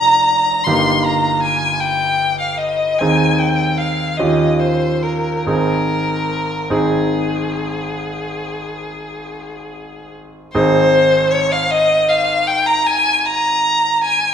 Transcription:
Already playing: F1 A#3 D4 G#4 A#5
0.64 G1 A#3 D#4 G4 C6
1.04 A#5
1.43 G#5
1.80 G5
2.40 F5
2.58 D#5
2.99 D#2 C4 D#4 G#4 G#5
3.38 G5
3.77 F5
4.17 D#2 C#4 F4 G4 D#5
4.60 C5
5.03 A#4
5.45 G#1 C4 D#4 G#4 A#4
6.70 G#1 C4 D#4 G#4
10.53 G#1 C4 D#4 G#4 C5
11.31 C#5
11.52 F5
11.71 D#5
12.08 F5
12.47 G5
12.66 A#5
12.87 G#5
13.25 A#5
14.04 G#5

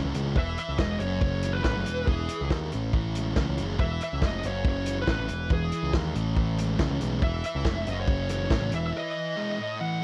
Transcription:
Already playing: A2 E3 G#3 C#4
0.04 C#2
0.14 C#2 G#3, closed hi-hat
0.36 E1 E3 E5, kick
0.58 E5, closed hi-hat
0.69 C#2
0.78 E1 G#3 D#5, kick, snare
1.00 F#1 F#2 C#5, closed hi-hat
1.21 C#3 C#5, kick
1.43 E3, closed hi-hat
1.53 B4
1.64 A1 A3 B4, kick, snare
1.76 F#1
1.86 E1 E3, closed hi-hat
2.07 E1 E3 G#4, kick
2.28 closed hi-hat
2.41 C#2
2.50 D#2 G#3, kick, snare
2.72 A1 A2, closed hi-hat
2.93 E3, kick
3.15 G#3, closed hi-hat
3.36 C#2 C#4, kick, snare
3.49 C#2
3.58 F#1 G#3, closed hi-hat
3.79 E1 E3 E5, kick
4.01 E5, closed hi-hat
4.13 C#2
4.22 F1 G#3 D#5, kick, snare
4.43 F#1 F#2 C#5, closed hi-hat
4.65 C#3, kick
4.69 C#5
4.86 E3, closed hi-hat
5.02 B4
5.07 A1 A3 B4, kick, snare
5.19 A1
5.28 E1 E3, closed hi-hat
5.50 E1 E3 G#4, kick
5.72 closed hi-hat
5.83 C#2
5.93 D#2 G#3, kick, snare
6.15 A1 A2, closed hi-hat
6.36 E3, kick
6.58 G#3, closed hi-hat
6.79 C#2 C#4, kick, snare
6.90 C#2
7.00 B1 G#3, closed hi-hat
7.22 E1 E3 E5, kick
7.44 E5, closed hi-hat
7.55 C#2
7.65 F1 G#3, kick, snare
7.86 F#1 F#2 D#5, closed hi-hat
8.00 C#5
8.08 C#3, kick
8.29 E3 C#5, closed hi-hat
8.50 A1 A3, kick, snare
8.61 A1
8.71 E1 E3 E5, closed hi-hat
8.87 E5
8.93 E3
8.97 D#5
9.37 G#3
9.58 A2
9.80 E3 F#5

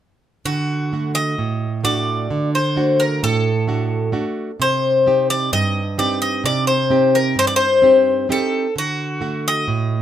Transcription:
0.45 D3 F#4
0.93 A3 F#4
1.15 D#5
1.38 A2
1.84 A3 D4 F#4 D5
2.31 D3
2.55 C5
2.76 A3 D4 F#4
3.00 A#4
3.23 A2 A4
3.67 A3 D4 F#4
4.12 A3 D4 F#4
4.60 C3 C5
5.06 C4 D#4 G4
5.30 D5
5.53 G2 D#5
5.98 C4 D#4 G4 D5
6.22 D#5
6.44 C3 D5
6.67 C5
6.90 C4 D#4 G4
7.15 A#4
7.36 G2 C5
7.47 D5
7.56 C5
7.82 C4 D#4 G4
8.29 C4 D#4 G4 A4
8.76 D3 F#4
9.21 A3 F#4
9.48 D#5
9.68 A2

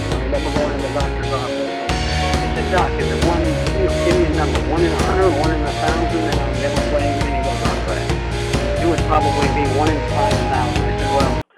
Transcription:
Already playing: A#3 C#4 F#4
0.12 A#1 A#2 F3 G#3 C#4 F4 A#4, kick, closed hi-hat
0.33 A#1 G#3 C#4 F4, open hi-hat
0.45 F4 G#4
0.56 A#1 A#2 F3 G#3 C#4 F4 G#4, kick, snare, closed hi-hat
0.78 A#1 G#3 C#4 F4 F#4 A#4, open hi-hat
1.00 F3 G#3 C#4 F4 G#4, kick, closed hi-hat
1.22 A#1 G#3 C#4 F4 G#4, open hi-hat
1.45 A#2 F3 G#3 C#4 F4 C#5
1.66 C#4 F4 F#4 A#4 F5
1.70 G#3
1.88 D#2 D#3 A#3 D#4 F#4 A#4 F#5, kick, crash, tambourine
2.10 D#2 A#3 D#4 F#4, open hi-hat, tambourine
2.23 A#4 C#5
2.33 D#2 D#3 A#3 D#4 F#4 A#4, kick, snare, hi-hat pedal, ride, tambourine
2.55 D#2 A#3 D#4 F4 F#4 G#4, open hi-hat, tambourine
2.76 D#3 A#3 D#4 F#4 A#4, kick, hi-hat pedal, ride
2.98 D#2 D#4 F4 F#4 G#4 A#4, open hi-hat, tambourine
3.03 A#3
3.21 D#2 D#3 A#3 D#4 F#4 D#5, kick, snare, hi-hat pedal, ride, tambourine
3.43 C#2 A#3 D#4 F#4 C#5, open hi-hat, tambourine
3.66 D#2 D#3 A#3 D#4 F#4 A#4 D#5, kick, hi-hat pedal, ride, tambourine
3.88 D#2 A#3 D#4 F#4, open hi-hat, tambourine
4.00 A#4 C#5
4.11 D#2 D#3 A#3 D#4 F#4 A#4, kick, snare, hi-hat pedal, ride, tambourine
4.33 D#2 A#3 D#4 F4 F#4 G#4, open hi-hat, tambourine
4.55 D#3 A#3 D#4 F#4 A#4, kick, hi-hat pedal, ride, tambourine
4.77 D#2 A#3 D#4 F4 F#4 G#4, open hi-hat, tambourine
4.99 D#2 D#3 A#3 D#4 F#4 F#5, kick, snare, hi-hat pedal, ride, tambourine
5.21 G#1 A#3 D#4 F#4 F5, open hi-hat, tambourine
5.44 A#1 A#2 F3 G#3 D4 F4 A#4, kick, hi-hat pedal, ride, tambourine
5.65 A#1 G#3 D4 F4, open hi-hat, tambourine
5.77 A#4 D5
5.87 A#1 F3 G#3 D4 F4 A#4, kick, snare, hi-hat pedal, ride, tambourine
6.09 A#1 G#3 D4 F4 G#4, open hi-hat, tambourine
6.32 A#2 F3 G#3 D4 F4 A#4 D5, kick, hi-hat pedal, ride, tambourine
6.54 A#1 G#3 D4 F4 G#4, open hi-hat, tambourine
6.75 A#1 F3 G#3 D4 F4 D5, kick, snare, hi-hat pedal, ride, tambourine
6.97 G#1 G#3 D4 F4 F5, open hi-hat, tambourine
7.21 A#1 A#2 F3 G#3 D4 F4 A#4, kick, hi-hat pedal, ride, tambourine
7.43 A#1 G#3 D4 F4, open hi-hat, tambourine
7.55 A#4 D5
7.65 A#1 F3 G#3 D4 F4 A#4, kick, snare, hi-hat pedal, ride, tambourine
7.87 A#1 G#3 D4 F4 G#4, open hi-hat, tambourine
8.10 A#2 F3 G#3 D4 F4 A#4, kick, hi-hat pedal, ride, tambourine
8.31 A#1 G#3 D4 F4 G#4, open hi-hat, tambourine
8.53 A#1 F3 G#3 D4 F4, kick, snare, hi-hat pedal, ride, tambourine
8.58 D5
8.75 F#1 D4 F4, open hi-hat, tambourine
8.79 G#3 F5
8.98 G#1 G#2 D#3 G#3 B3 D#4 G#4 G#5, kick, hi-hat pedal, ride, tambourine
9.20 G#1 G#3 B3 D#4, open hi-hat, tambourine
9.33 G#4 B4
9.42 G#1 D#3 G#3 B3 D#4 A#4, kick, snare, hi-hat pedal, ride, tambourine
9.64 G#1 G#3 B3 D#4 F4 G#4, open hi-hat, tambourine
9.86 G#2 D#3 G#3 B3 D#4 A#4 B4, kick, hi-hat pedal, ride, tambourine
10.08 G#1 G#3 B3 D#4 F4 G#4 D#5, open hi-hat, tambourine
10.30 G#1 D#3 G#3 B3 D#4 F#4 G#5, kick, snare, hi-hat pedal, ride, tambourine
10.52 F#1 G#3 B3 D#4 F#5, open hi-hat, tambourine
10.75 G#1 G#2 D#3 G#3 B3 D#4 G#4 G#5, kick, hi-hat pedal, ride, tambourine
10.97 G#1 G#3 B3 D#4, open hi-hat, tambourine
11.10 G#4 B4
11.19 G#1 D#3 G#3 B3 D#4 A#4, kick, snare, hi-hat pedal, ride, tambourine

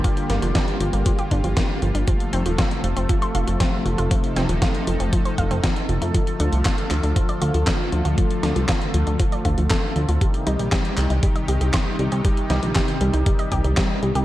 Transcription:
Already playing: D3 G3 A#3 F4 G4
0.04 F3, kick, closed hi-hat
0.17 closed hi-hat
0.30 G1 A#3, snare, closed hi-hat
0.42 F1 F3, closed hi-hat
0.55 D4, kick, snare, closed hi-hat
0.68 closed hi-hat
0.80 G1 F3, closed hi-hat
0.93 G1 A#3, closed hi-hat
1.06 F3, kick, closed hi-hat
1.19 G4, closed hi-hat
1.31 G1 D4, kick, closed hi-hat
1.44 G1 F3, closed hi-hat
1.57 A#3, kick, snare, closed hi-hat
1.82 G1 F3, closed hi-hat
1.95 G1 D4, closed hi-hat
2.08 C3 F3 A3 A4, kick, closed hi-hat
2.20 closed hi-hat
2.33 F1 C4, closed hi-hat
2.46 D#1 F3, closed hi-hat
2.58 F4, kick, snare, closed hi-hat
2.71 closed hi-hat
2.84 F1 F3, closed hi-hat
2.97 F1 C4, closed hi-hat
3.09 F3, kick, closed hi-hat
3.22 C5, closed hi-hat
3.35 F1 F4, closed hi-hat
3.47 F1 F3, closed hi-hat
3.60 C4, kick, snare, closed hi-hat
3.86 F1 F3, closed hi-hat
3.98 F1 F4, closed hi-hat
4.11 F3 D#4, kick, closed hi-hat
4.24 closed hi-hat
4.36 F1 C4, snare, closed hi-hat
4.49 D#1 F3, closed hi-hat
4.62 F4, kick, snare, closed hi-hat
4.75 closed hi-hat
4.87 F1 F3, closed hi-hat
5.00 F1 C4, closed hi-hat
5.13 F3, kick, closed hi-hat
5.25 C5, closed hi-hat
5.38 F1 F5, kick, closed hi-hat
5.51 F1 C4, closed hi-hat
5.64 F3, kick, snare, closed hi-hat
5.76 closed hi-hat
5.89 F1 F3, closed hi-hat
6.02 F2 A3, closed hi-hat
6.14 D3 F3 A3 F4, kick, closed hi-hat
6.27 closed hi-hat
6.40 D2 D4, closed hi-hat
6.53 C2 F3, closed hi-hat
6.65 F4, kick, snare, clap, closed hi-hat
6.78 closed hi-hat
6.91 D2 F3, clap, closed hi-hat
7.03 D2 D4, closed hi-hat
7.16 F3, kick, closed hi-hat
7.29 D5, closed hi-hat
7.42 D2 F4, closed hi-hat
7.54 D2 F3, closed hi-hat
7.67 A4, kick, snare, clap, closed hi-hat
7.92 D2 F3, closed hi-hat
8.05 D2 F4, closed hi-hat
8.18 F3, kick, closed hi-hat
8.31 closed hi-hat
8.43 D2 D4, snare, closed hi-hat
8.56 C2 F3, closed hi-hat
8.69 F4, kick, snare, clap, closed hi-hat
8.81 closed hi-hat
8.94 D2 F3, closed hi-hat
9.07 D2 D4, closed hi-hat
9.20 F3, kick, closed hi-hat
9.32 D5, closed hi-hat
9.45 D2 F4, kick, closed hi-hat
9.58 D2 F3, closed hi-hat
9.70 A4, kick, snare, clap, closed hi-hat
9.96 D2 F3, closed hi-hat
10.09 D2 F4, closed hi-hat
10.21 C3 D#3 G3 D#4 G4, kick, closed hi-hat
10.34 closed hi-hat
10.47 C2 D#4, closed hi-hat
10.59 A#1 G3, closed hi-hat
10.72 G4, kick, snare, clap, closed hi-hat
10.85 closed hi-hat
10.97 C2 G3, clap, closed hi-hat
11.10 C2 D#4, closed hi-hat
11.23 G3, kick, closed hi-hat
11.36 D#5, closed hi-hat
11.48 C2 G4, closed hi-hat
11.61 C2 G3, closed hi-hat
11.74 C5, kick, snare, clap, closed hi-hat
11.99 C2 G3, closed hi-hat
12.12 C2 G4, closed hi-hat
12.25 G3, kick, closed hi-hat
12.37 closed hi-hat
12.50 C2 D#4, snare, closed hi-hat
12.63 A#1 G3, closed hi-hat
12.75 G4, kick, snare, clap, closed hi-hat
12.88 closed hi-hat
13.01 C2 G3, closed hi-hat
13.14 C2 D#4, closed hi-hat
13.26 G3, kick, closed hi-hat
13.39 D#5, closed hi-hat
13.52 C2 G4, kick, closed hi-hat
13.64 C2 G3, closed hi-hat
13.77 G3, kick, snare, clap, closed hi-hat
14.03 C2 G3, closed hi-hat
14.15 C2 G4, closed hi-hat

